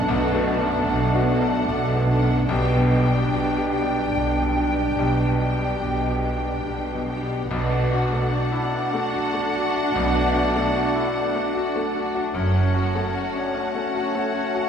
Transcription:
Already playing: grand piano F#2 A3 D4 F#4 A4, french horn section A3 D4, viola section D4, clarinet D4, violin section A4 F#5, flute section A5
0.07 double bass section B1, grand piano B1, cello section B2
0.35 grand piano A3
0.49 viola section D4, violin section A4 F#5
0.62 grand piano F#2
0.88 double bass section B1, cello section B2, grand piano D4
1.15 grand piano F#4
1.29 viola section D4, violin section A4 F#5
1.42 grand piano A4
1.68 double bass section B1, cello section B2, grand piano D4
1.96 grand piano A3
2.10 viola section D4, violin section A4 F#5
2.23 grand piano F#2
2.49 grand piano B1, double bass section B1, cello section B2, french horn section G3 D4, clarinet D4, viola section D4, violin section G4 G5, flute section G5
2.76 grand piano B2
2.89 viola section D4, violin section G4 G5
3.03 grand piano G3
3.30 double bass section B1, cello section B2, grand piano D4
3.57 grand piano G4
3.71 viola section D4, violin section G4 G5
3.85 grand piano D4
4.14 double bass section B1, cello section B2, grand piano G3
4.42 grand piano B2
4.55 viola section D4, violin section G4 G5
4.70 grand piano G3
4.97 double bass section B1, grand piano B1, cello section B2
5.27 grand piano B2
5.40 viola section D4, violin section G4 G5
5.55 grand piano G3
5.82 double bass section B1, cello section B2, grand piano D4
6.10 grand piano G4
6.24 viola section D4, violin section G4 G5
6.38 grand piano D4
6.65 double bass section B1, cello section B2, grand piano G3
6.95 grand piano B2
7.08 viola section D4, violin section G4 G5
7.23 grand piano G3
7.49 double bass section B1, grand piano B1, cello section B2, french horn section A3 D4, violin section B3 F#5, viola section D4, clarinet F#4, oboe D5, flute section A5
7.71 violin section D4, grand piano D4
7.92 grand piano F#4, violin section F#4
8.12 grand piano A3, violin section A4
8.32 grand piano D4, violin section F#4
8.52 violin section D4, grand piano E4
8.73 violin section B3, grand piano D4
8.93 grand piano A3, violin section D4
9.14 grand piano F#4, violin section F#4
9.34 grand piano A3, violin section A4
9.54 grand piano D4, violin section F#4
9.75 violin section D4, grand piano F#4
9.94 double bass section B1, grand piano B1, cello section B2, violin section B3
10.15 grand piano D4, violin section D4
10.36 grand piano F#4, violin section F#4
10.56 grand piano A3, violin section A4
10.75 grand piano D4, violin section F#4
10.95 violin section D4, grand piano E4
11.15 violin section B3, grand piano D4
11.35 grand piano A3, violin section D4
11.55 grand piano F#4, violin section F#4
11.76 grand piano A3, violin section A4
11.96 grand piano D4, violin section F#4
12.15 violin section D4, grand piano F#4
12.34 double bass section F#1, grand piano F#2, cello section F#2, french horn section A3 C#4, violin section A3 F#5, viola section C#4, clarinet F#4, oboe C#5, flute section A5
12.54 grand piano C#4, violin section C#4
12.74 grand piano F#4, violin section F#4
12.95 grand piano A3, violin section A4
13.14 grand piano C#4, violin section F#4
13.34 violin section C#4, grand piano D4
13.53 violin section A3, grand piano C#4
13.74 grand piano A3, violin section C#4
13.93 violin section F#4, grand piano F#4
14.14 grand piano A3, violin section A4
14.32 grand piano C#4, violin section F#4
14.53 violin section C#4, grand piano F#4

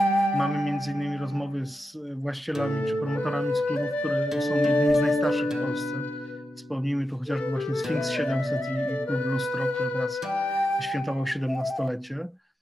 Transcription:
Already playing: cello G3, xiao G5, dizi G5
2.55 guzheng A2, xiao A4, dizi B4
2.61 dizi A4
3.04 dizi A4
3.15 xiao B4, dizi B4
3.76 xiao D5, dizi D5
3.83 xiao B4
3.92 xiao D5, dizi D5
4.31 guzheng D3, dizi D5, xiao D5
4.64 guzheng A3
4.94 guzheng D4, dizi D5
5.23 dizi B4, xiao B4
5.51 guzheng B2, dizi B4, xiao B4
7.26 xiao A4, dizi B4
7.32 dizi A4
7.40 xiao B4
7.51 xiao G4 A4
7.57 dizi G4
7.69 xiao A4, dizi A4
7.84 guzheng B2, xiao B4, dizi B4
7.96 xiao E5
8.12 xiao D5
8.17 dizi D5
8.28 xiao E5, dizi E5
8.41 xiao D5
8.46 dizi D5
8.57 xiao E5
8.61 dizi E5
8.75 xiao D5, dizi D5
8.89 xiao A4
9.06 dizi B4, xiao B4
10.22 guzheng G3, dizi G5
10.27 xiao G5
11.47 xiao E5
11.55 xiao G5
11.61 xiao E5
11.70 xiao G5
11.78 xiao E5

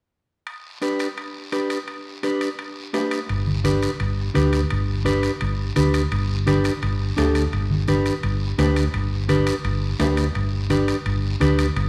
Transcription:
0.47 high timbale, long guiro
0.82 clean electric guitar D4 G4 B4, high timbale, short guiro
0.99 high timbale, short guiro
1.17 high timbale, long guiro
1.52 clean electric guitar D4 G4 B4, high timbale, short guiro
1.70 high timbale, short guiro
1.88 high timbale, long guiro
2.23 clean electric guitar D4 G4 B4, high timbale, short guiro
2.41 high timbale, short guiro
2.59 high timbale, long guiro
2.93 clean electric guitar D4 G4 B4, high timbale, low timbale, short guiro
3.11 high timbale, short guiro
3.29 fingered electric bass G1, high timbale, long guiro
3.47 high conga
3.64 clean electric guitar D4 G4 B4, high conga, high timbale, short guiro
3.82 high timbale, short guiro
4.00 fingered electric bass G1, high timbale, long guiro
4.34 fingered electric bass D2, clean electric guitar D4 G4 B4, high conga, high timbale, short guiro
4.53 high timbale, short guiro
4.70 fingered electric bass G1, high timbale, long guiro
5.05 clean electric guitar D4 G4 B4, high conga, high timbale, short guiro
5.23 high timbale, short guiro
5.41 fingered electric bass G1, high timbale, long guiro
5.76 fingered electric bass D2, clean electric guitar D4 G4 B4, high conga, high timbale, short guiro
5.94 high timbale, short guiro
6.12 fingered electric bass G1, high timbale, long guiro
6.47 clean electric guitar D4 G4 B4, high conga, high timbale, short guiro
6.64 high timbale, short guiro
6.82 fingered electric bass G1, high timbale, long guiro
7.17 fingered electric bass D2, clean electric guitar D4 G4 A4, high conga, high timbale, low timbale, short guiro
7.35 high timbale, short guiro
7.53 fingered electric bass G1, high timbale, long guiro
7.71 high conga
7.88 clean electric guitar D4 G4 B4, high conga, high timbale, short guiro
8.06 high timbale, short guiro
8.23 fingered electric bass G1, high timbale, long guiro
8.58 fingered electric bass D2, clean electric guitar D4 G4 B4, high conga, high timbale, low timbale, short guiro
8.76 high timbale, short guiro
8.94 fingered electric bass G1, high timbale, long guiro
9.29 clean electric guitar D4 G4 B4, high conga, high timbale, short guiro
9.47 high timbale, short guiro
9.65 fingered electric bass G1, high timbale, long guiro
9.99 fingered electric bass D2, clean electric guitar D4 G4 B4, high conga, high timbale, low timbale, short guiro
10.17 high timbale, short guiro
10.35 fingered electric bass G1, high timbale, long guiro
10.70 clean electric guitar D4 G4 B4, high conga, high timbale, short guiro
10.88 high timbale, short guiro
11.06 fingered electric bass G1, high timbale, long guiro
11.40 fingered electric bass D2, clean electric guitar D4 G4 B4, high conga, high timbale, short guiro
11.59 high timbale, short guiro
11.76 fingered electric bass G1, high timbale, long guiro

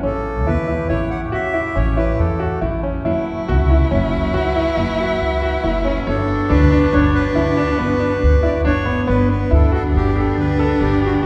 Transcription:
0.03 upright bass A1, woodwind section C#3 A3 G4, grand piano C#4, accordion A4
0.47 upright bass E2, grand piano E4, accordion B4
0.68 grand piano E4
0.88 upright bass A1, grand piano E4, accordion C#5
1.11 accordion F#5
1.32 upright bass E2, grand piano F#4, accordion E5
1.54 grand piano E4
1.75 upright bass A1, grand piano C#4, accordion C#5
1.97 grand piano E4, accordion B4
2.19 upright bass E2, accordion A4
2.40 grand piano F#4
2.61 upright bass A1, grand piano E4
2.83 grand piano C#4
3.05 upright bass F#1, woodwind section E3 F#4, grand piano E4, cello E4
3.48 upright bass C#2, grand piano F#4
3.70 grand piano E4
3.91 upright bass F#1, grand piano C#4
4.34 upright bass C#2, grand piano F#4
4.56 grand piano E4
4.77 upright bass F#1, grand piano E4
5.00 grand piano F#4
5.21 upright bass C#2
5.42 grand piano F#4
5.64 upright bass F#1, grand piano E4
5.85 grand piano C#4
6.07 upright bass G1, woodwind section B3 F#4 G4, cello D4, accordion A4, grand piano C#5
6.50 upright bass D2, grand piano D4, accordion B4
6.71 grand piano D4
6.92 upright bass G1, grand piano D4, accordion C#5
7.15 accordion B4
7.35 upright bass D2, grand piano E4
7.57 grand piano D4
7.78 upright bass G1, grand piano B3
7.99 grand piano D4
8.23 upright bass D2
8.43 grand piano E4, accordion D5
8.65 upright bass G1, grand piano D4, accordion C#5
8.86 grand piano B3
9.07 upright bass G1, woodwind section G3 B3 B4, grand piano B3, cello D4, accordion B4
9.29 grand piano B3, accordion B4
9.51 upright bass D2, grand piano E4, accordion A4
9.72 grand piano F#4, accordion A4
9.95 upright bass G1, accordion G4
10.16 grand piano G4, accordion A4
10.38 upright bass D2, accordion B4
10.59 grand piano A4
10.81 upright bass G1, accordion G4
11.02 accordion F#4, grand piano G4

